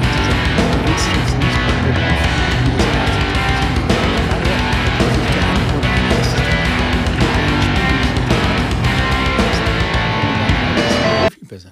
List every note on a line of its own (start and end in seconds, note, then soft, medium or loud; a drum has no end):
0.02 0.30 G1 loud
0.02 0.30 G2 loud
0.02 0.30 D3 loud
0.02 0.30 G3 loud
0.02 kick medium
0.02 open hi-hat medium
0.18 kick medium
0.30 0.57 E1 medium
0.30 0.57 E2 medium
0.30 0.58 B2 loud
0.30 0.58 E3 loud
0.30 kick medium
0.30 open hi-hat medium
0.45 kick medium
0.58 0.85 E1 medium
0.58 0.81 E2 medium
0.58 0.81 B2 medium
0.58 kick medium
0.58 snare loud
0.58 open hi-hat medium
0.73 kick medium
0.87 1.13 F#1 medium
0.87 1.14 F#2 medium
0.87 1.14 C#3 loud
0.87 1.14 F#3 loud
0.87 kick medium
0.87 open hi-hat medium
1.01 kick medium
1.14 1.40 E1 medium
1.14 1.36 E2 medium
1.14 1.37 B2 medium
1.14 kick medium
1.14 open hi-hat medium
1.28 kick medium
1.41 1.68 B1 medium
1.41 1.68 B2 loud
1.41 1.68 F#3 loud
1.41 1.69 B3 loud
1.41 kick medium
1.41 open hi-hat medium
1.56 kick loud
1.68 1.95 E1 medium
1.68 1.91 E2 medium
1.68 1.91 B2 medium
1.68 kick medium
1.68 snare medium
1.83 high tom medium
1.96 2.22 E2 loud
1.96 2.23 E3 medium
1.96 2.23 B3 loud
1.96 2.24 E4 loud
1.96 mid tom medium
2.10 floor tom loud
2.24 2.50 E1 medium
2.24 2.52 E2 medium
2.24 2.51 B2 loud
2.24 2.52 E3 loud
2.24 kick medium
2.24 crash loud
2.38 kick medium
2.51 2.78 E1 medium
2.51 2.75 E2 medium
2.51 2.74 B2 medium
2.51 kick medium
2.51 open hi-hat medium
2.66 kick medium
2.79 3.31 G1 medium
2.79 3.34 G2 medium
2.79 3.34 D3 medium
2.79 3.35 G3 loud
2.79 kick medium
2.79 snare loud
2.79 open hi-hat medium
2.94 kick medium
3.07 kick medium
3.07 open hi-hat medium
3.21 kick medium
3.35 3.61 C2 medium
3.35 3.62 C3 medium
3.35 3.62 G3 loud
3.35 3.63 C4 medium
3.35 kick medium
3.35 open hi-hat medium
3.49 kick medium
3.62 3.88 E1 medium
3.62 3.85 E2 medium
3.62 3.85 B2 medium
3.62 kick medium
3.62 open hi-hat medium
3.76 kick medium
3.89 4.16 F#1 medium
3.89 4.17 F#2 loud
3.89 4.17 C#3 medium
3.89 4.17 F#3 loud
3.89 kick medium
3.89 snare loud
3.89 open hi-hat medium
4.04 kick medium
4.17 4.43 E1 medium
4.17 4.40 E2 medium
4.17 4.40 B2 medium
4.17 kick medium
4.17 open hi-hat medium
4.31 kick medium
4.45 4.71 G1 loud
4.45 4.72 G2 loud
4.45 4.72 D3 loud
4.45 4.72 G3 loud
4.45 kick medium
4.45 open hi-hat medium
4.59 kick medium
4.72 4.98 E1 loud
4.72 4.99 E2 medium
4.72 4.99 B2 loud
4.72 4.99 E3 loud
4.72 kick medium
4.72 open hi-hat medium
4.87 kick medium
5.00 5.26 E1 medium
5.00 5.22 E2 medium
5.00 5.22 B2 medium
5.00 kick medium
5.00 snare loud
5.00 open hi-hat medium
5.14 kick medium
5.28 5.54 F#1 medium
5.28 5.55 F#2 medium
5.28 5.55 C#3 medium
5.28 5.55 F#3 medium
5.28 kick medium
5.28 open hi-hat medium
5.42 kick medium
5.56 5.81 E1 medium
5.56 5.78 E2 medium
5.56 5.78 B2 medium
5.56 kick medium
5.56 open hi-hat medium
5.69 kick medium
5.83 6.08 B1 loud
5.83 6.09 B2 medium
5.83 6.10 F#3 loud
5.83 6.10 B3 loud
5.83 kick medium
5.83 open hi-hat medium
5.97 kick medium
6.10 6.36 E1 medium
6.10 6.32 E2 medium
6.10 6.32 B2 medium
6.10 kick medium
6.10 snare loud
6.10 open hi-hat medium
6.24 kick medium
6.38 6.63 E2 loud
6.38 6.65 E3 medium
6.38 6.65 B3 loud
6.38 6.65 E4 loud
6.38 kick medium
6.38 open hi-hat medium
6.52 kick loud
6.65 6.91 E1 loud
6.65 6.92 E2 medium
6.65 6.93 B2 loud
6.65 6.92 E3 loud
6.65 kick medium
6.65 open hi-hat medium
6.79 kick medium
6.93 7.19 E1 medium
6.93 7.15 E2 medium
6.93 7.16 B2 medium
6.93 kick medium
6.93 open hi-hat medium
7.07 kick medium
7.21 7.72 G1 medium
7.21 7.75 G2 medium
7.21 7.75 D3 medium
7.21 7.75 G3 loud
7.21 kick medium
7.21 snare loud
7.21 open hi-hat medium
7.34 kick medium
7.48 kick medium
7.48 open hi-hat medium
7.62 kick medium
7.76 8.01 C2 medium
7.76 8.02 C3 medium
7.76 8.02 G3 medium
7.76 8.02 C4 loud
7.76 kick medium
7.76 open hi-hat medium
7.89 kick medium
8.03 8.28 E1 medium
8.03 8.24 E2 medium
8.03 8.24 B2 medium
8.03 kick medium
8.03 open hi-hat soft
8.17 kick medium
8.29 8.56 F#1 medium
8.29 8.56 F#2 medium
8.29 8.57 C#3 medium
8.29 8.57 F#3 medium
8.29 kick medium
8.29 snare loud
8.29 open hi-hat medium
8.44 kick medium
8.56 8.83 E1 medium
8.56 8.79 E2 medium
8.56 8.79 B2 medium
8.56 kick medium
8.56 open hi-hat medium
8.71 kick loud
8.83 9.36 C2 medium
8.83 9.38 C3 loud
8.83 9.39 G3 loud
8.83 9.39 C4 loud
8.83 kick medium
8.83 open hi-hat medium
8.98 kick medium
9.11 kick medium
9.11 open hi-hat medium
9.26 kick medium
9.38 10.45 A1 medium
9.38 10.48 A2 loud
9.38 10.48 E3 loud
9.38 10.48 A3 loud
9.38 kick medium
9.38 snare loud
9.38 open hi-hat medium
9.53 kick medium
9.66 kick medium
9.66 open hi-hat medium
9.80 kick medium
9.94 kick medium
9.94 high tom medium
10.22 mid tom medium
10.35 mid tom medium
10.48 11.00 E1 medium
10.48 11.03 E2 medium
10.48 11.03 B2 medium
10.48 11.03 E3 loud
10.48 kick medium
10.48 mid tom medium
10.77 11.05 D5 medium
10.77 snare loud
10.91 snare loud
11.04 11.28 F1 loud
11.04 11.28 F2 medium
11.04 11.28 C3 loud
11.04 11.12 F3 medium
11.04 11.28 F3 medium
11.04 11.28 A3 medium
11.04 11.11 A3 medium
11.04 11.28 C4 medium
11.04 11.28 A4 medium
11.04 11.28 C5 medium
11.04 11.22 E5 loud
11.11 11.20 F3 medium
11.11 11.19 A3 medium
11.20 11.27 F3 medium
11.20 11.28 A3 medium
11.20 11.28 E5 medium